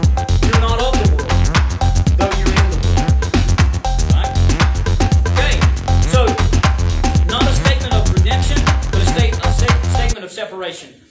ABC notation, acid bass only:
X:1
M:4/4
L:1/16
Q:"Swing 16ths" 1/4=118
K:Cdor
V:1 name="Acid bass" clef=bass
F,, F,, F,, F,, F,, F,, z E,, F,, F,,, F,, F, F,, F,, F,, F,, | F,, F,, z E,, F,, F,,, F,, F, F,, F,, F,, F,, F,, F,, z E,, | F,, F,,, F,, F, F,, F,, F,, F,, F,, F,, E,, E,, F,, F,,, F,, F, | F,, F,, F,, F,, F,, F,, E,, E,, F,, F,,, F,, F, F,, F,, F,, F,, |
F,, F,, E,, E,, F,, F,,, F,, F, F,, F,, F,, F,, F,, F,, E,, E,, |]